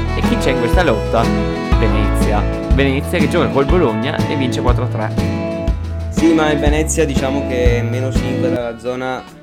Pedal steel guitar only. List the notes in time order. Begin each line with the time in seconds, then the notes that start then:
0.24 G#4 C#5 E5
0.50 B4
1.72 G#4 B4 E5
1.92 A4
1.98 C#5
3.69 A4 C#5 E5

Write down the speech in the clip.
E chi c'è in questa lotta? Venezia. Venezia che gioca col Bologna e vince 4-3. sì, ma in Venezia diciamo che è meno 5 dalla zona